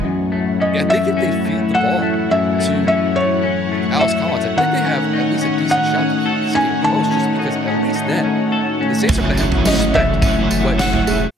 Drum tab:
TB |----------------|----------------|----------------|----------------|
SD |----------------|----------------|----------------|----------------|
FT |----------------|----------------|----------------|----------------|
BD |----------------|----------------|----------------|----------------|

TB |x-x-x---x-x-x-x-|
SD |----o-------o---|
FT |o--o--o-o----o--|
BD |o-------o-------|